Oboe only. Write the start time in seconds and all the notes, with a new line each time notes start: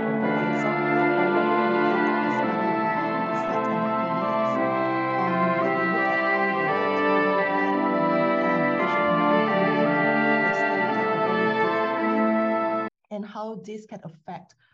0.22 B4
0.60 A4
0.98 B4
2.43 A4
3.52 C5
3.86 E5
4.21 D5
4.56 C5
5.62 E5
5.97 D5
6.32 C5
6.68 D5
7.76 E5
8.79 D5
9.86 F5
10.92 E5
11.26 D5
11.64 C5
11.98 A4